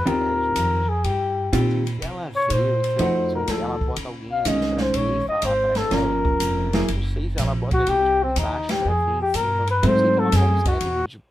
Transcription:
0.06 upright bass D#2, hollow-body jazz guitar D#3 C4 F4 G4, flugelhorn A#4, kick, ride
0.55 upright bass F2, kick, hi-hat pedal, ride
0.89 flugelhorn G#4
1.04 upright bass G2, flugelhorn G4, kick, ride
1.53 upright bass A#2, hollow-body jazz guitar D#3 C4 F4 G4, kick, hi-hat pedal, ride
1.87 ride
2.02 upright bass C3, kick, ride
2.36 flugelhorn C#5
2.50 upright bass A#2, flugelhorn C5, kick, hi-hat pedal, ride
2.84 ride
2.99 upright bass F2, hollow-body jazz guitar F3 A3 D#4 F#4, kick, ride
3.35 flugelhorn A#4
3.48 upright bass D#2, flugelhorn A4, kick, snare, hi-hat pedal, ride
3.81 kick
3.96 upright bass C#2, kick, ride
4.32 flugelhorn F5
4.45 upright bass C2, hollow-body jazz guitar D#3 G#3 C#4, flugelhorn D#5, kick, hi-hat pedal, ride
4.61 snare
4.78 flugelhorn C5, snare
4.94 upright bass A#1, flugelhorn C#5, kick, ride
5.27 flugelhorn D#5, muted upright bass stroke
5.42 upright bass G#1, flugelhorn C5, kick, hi-hat pedal, ride
5.75 flugelhorn A4, snare, ride
5.91 upright bass G1, hollow-body jazz guitar F3 A#3 C#4, flugelhorn A#4, kick, snare, ride
6.25 kick
6.40 upright bass F1, hi-hat pedal, ride
6.73 hollow-body jazz guitar F#3 A#3 E4 G#4, snare, ride
6.88 upright bass F#1, kick, ride
7.38 upright bass A#1, kick, snare, hi-hat pedal, ride
7.71 flugelhorn F#4, kick, ride
7.87 upright bass C2, flugelhorn G4, ride
8.23 flugelhorn C4
8.36 upright bass D#2, flugelhorn D#4, kick, hi-hat pedal, ride
8.69 flugelhorn G4, snare, ride
8.85 upright bass F2, flugelhorn G#4, kick
9.22 flugelhorn G4
9.34 upright bass G2, flugelhorn A#4, kick, hi-hat pedal, ride
9.67 flugelhorn B4, ride
9.83 upright bass G#2, hollow-body jazz guitar F#3 A3 C4, flugelhorn C5, kick, ride
10.19 flugelhorn A4
10.32 upright bass F#2, flugelhorn G#4, kick, snare, hi-hat pedal, ride
10.65 flugelhorn F#4, kick, ride
10.81 upright bass E2, kick, ride

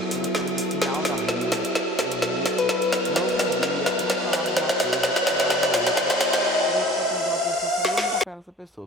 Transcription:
Already playing: ambient pad F#4 B4 E5 A5, riser
0.11 open hi-hat
0.24 closed hi-hat
0.35 snare, closed hi-hat
0.48 closed hi-hat
0.58 open hi-hat
0.71 closed hi-hat
0.82 snare, closed hi-hat
0.94 closed hi-hat
1.05 snare, open hi-hat
1.18 closed hi-hat
1.28 snare, closed hi-hat
1.41 closed hi-hat
1.52 snare, open hi-hat
1.65 closed hi-hat
1.75 snare, closed hi-hat
1.99 snare, open hi-hat
2.12 closed hi-hat
2.22 snare, closed hi-hat
2.46 snare, open hi-hat
2.58 synth pluck B4, closed hi-hat
2.69 snare, closed hi-hat
2.82 closed hi-hat
2.93 snare, open hi-hat
3.05 closed hi-hat
3.16 snare, closed hi-hat
3.29 closed hi-hat
3.39 snare, open hi-hat
3.52 closed hi-hat
3.63 snare, closed hi-hat
3.86 snare, open hi-hat
3.99 closed hi-hat
4.10 snare, closed hi-hat
4.33 snare, open hi-hat
4.46 closed hi-hat
4.57 snare, closed hi-hat
4.69 snare, closed hi-hat
4.80 snare, open hi-hat
4.93 snare, closed hi-hat
5.03 snare, closed hi-hat
5.16 snare, closed hi-hat
5.27 snare, open hi-hat
5.40 snare, closed hi-hat
5.50 snare, closed hi-hat
5.63 snare
5.74 snare, open hi-hat
5.87 snare, closed hi-hat
5.97 snare, closed hi-hat
6.10 snare
6.21 snare, open hi-hat
6.33 snare, closed hi-hat
7.85 snare
7.97 snare

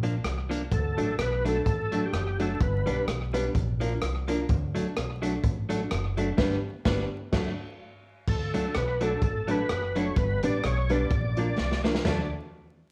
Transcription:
Already playing: upright bass A#1
0.03 clean electric guitar F3 A#3 D4, closed hi-hat
0.24 upright bass C2, cross-stick, closed hi-hat
0.49 clean electric guitar F3 A#3 D4, closed hi-hat
0.71 upright bass D2, tonewheel organ A4, kick, closed hi-hat
0.97 upright bass A1, clean electric guitar F#3 A3 D4, upright piano D4 F#4 A4, closed hi-hat
1.19 upright bass B1, tonewheel organ B4, cross-stick, closed hi-hat
1.45 clean electric guitar F#3 A3 D4, upright piano D4 F#4 A4, tonewheel organ A4, closed hi-hat
1.66 upright bass A1, kick, closed hi-hat
1.91 clean electric guitar F#3 A3 D4, upright piano D4 F#4 A4, closed hi-hat
2.05 tonewheel organ G4
2.13 upright bass F#1, cross-stick, closed hi-hat
2.38 clean electric guitar F#3 A3 D4, upright piano D4 F#4 A4, tonewheel organ A4, closed hi-hat
2.60 upright bass G1, tonewheel organ B4, kick, closed hi-hat
2.86 upright bass B1, clean electric guitar G3 B3 D4, upright piano D4 G4 B4, closed hi-hat
3.07 upright bass B1, cross-stick, closed hi-hat
3.33 clean electric guitar G3 B3 D4, upright piano D4 G4 B4, closed hi-hat
3.55 upright bass A#1, kick, closed hi-hat
3.80 clean electric guitar F3 A#3 D4, upright piano D4 F4 A#4, closed hi-hat
4.01 upright bass C2, upright piano F4 A#4, cross-stick, closed hi-hat
4.27 clean electric guitar F3 A#3 D4, upright piano D4 F4 A#4, closed hi-hat
4.49 upright bass D2, kick, closed hi-hat
4.75 upright bass C#2, clean electric guitar F#3 A3 D4, upright piano D4 F#4 A4, closed hi-hat
4.97 upright bass B1, cross-stick, closed hi-hat
5.22 clean electric guitar F#3 A3 D4, upright piano D4 F#4 A4, closed hi-hat
5.44 upright bass A1, kick, closed hi-hat
5.69 clean electric guitar F#3 A3 D4, upright piano D4 F#4 A4, closed hi-hat
5.91 upright bass F#1, cross-stick, closed hi-hat
6.17 clean electric guitar F#3 A3 D4, upright piano D4 F#4 A4, closed hi-hat
6.37 upright bass G1, clean electric guitar G3 B3 D4, upright piano D4 G4 B4, kick, snare, crash
6.85 upright bass G1, clean electric guitar G3 B3 D4, upright piano D4 G4 B4, kick, snare
7.31 upright bass D2, clean electric guitar F#3 A3 D4, upright piano D4 F#4 A4, kick, snare, crash
8.28 upright bass D2, tonewheel organ A4, kick, crash
8.53 upright bass C#2, clean electric guitar F#3 A3 D4, upright piano D4 F#4 A4, closed hi-hat
8.75 upright bass B1, tonewheel organ B4, cross-stick, closed hi-hat
9.00 clean electric guitar F#3 A3 D4, upright piano D4 F#4 A4, tonewheel organ A4, closed hi-hat
9.22 upright bass A1, tonewheel organ A4, kick, closed hi-hat
9.48 clean electric guitar F#3 A3 D4, upright piano D4 F#4 A4, tonewheel organ B4, closed hi-hat
9.69 upright bass F#1, cross-stick, closed hi-hat
9.95 clean electric guitar F#3 A3 D4, upright piano D4 F#4 A4, tonewheel organ C#5, closed hi-hat
10.16 upright bass G1, tonewheel organ B4, kick, closed hi-hat
10.43 upright bass A1, clean electric guitar G3 B3 D4, upright piano D4 G4 B4, tonewheel organ D5, closed hi-hat
10.64 upright bass B1, tonewheel organ C#5, cross-stick, closed hi-hat
10.89 clean electric guitar G3 B3 D4, upright piano D4 G4 B4, tonewheel organ D5, closed hi-hat
11.11 upright bass A#1, kick, closed hi-hat
11.36 clean electric guitar F3 A#3 D4, upright piano D4 F4 A#4, closed hi-hat
11.58 upright bass C2, upright piano F4 A#4, snare
11.72 snare
11.84 clean electric guitar F3 A#3 D4, upright piano D4 F4 A#4, snare
11.95 snare
12.04 upright bass D2, clean electric guitar F#3 A3 D4, upright piano D4 F#4 A4, tonewheel organ D5, snare, floor tom, crash

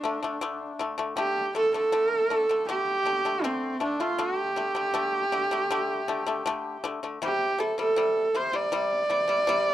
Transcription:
Already playing: horsehead fiddle D4
0.04 pipa D3 A3
0.23 pipa D3 A3
0.41 pipa D3 A3
0.79 pipa D3 A3
0.98 pipa D3 A3
1.17 pipa D3 A3, horsehead fiddle G4
1.55 pipa D3 A3, horsehead fiddle A4
1.74 pipa D3 A3, horsehead fiddle A4
1.92 pipa D3 A3
2.30 pipa D3 A3
2.49 pipa D3 A3
2.69 pipa D3 A3, horsehead fiddle G4
3.06 pipa D3 A3
3.25 pipa D3 A3
3.44 pipa D3 A3, horsehead fiddle C4
3.80 pipa D3 A3, horsehead fiddle D4
4.00 pipa D3 A3, horsehead fiddle F4
4.18 pipa D3 A3, horsehead fiddle G4
4.56 pipa D3 A3
4.75 pipa D3 A3
4.94 pipa D3 A3
5.32 pipa D3 A3
5.51 pipa D3 A3
5.71 pipa D3 A3
6.08 pipa D3 A3
6.26 pipa D3 A3
6.46 pipa D3 A3
6.84 pipa D3 A3
7.03 pipa D3 A3
7.22 pipa C3 G3, horsehead fiddle G4
7.58 pipa C3 G3, horsehead fiddle A4
7.78 pipa C3 G3, horsehead fiddle A4
7.96 pipa C3 G3
8.35 pipa C3 G3, horsehead fiddle C5
8.53 pipa C3 G3, horsehead fiddle D5
8.72 pipa C3 G3
9.10 pipa C3 G3
9.28 pipa C3 G3
9.47 pipa C3 G3

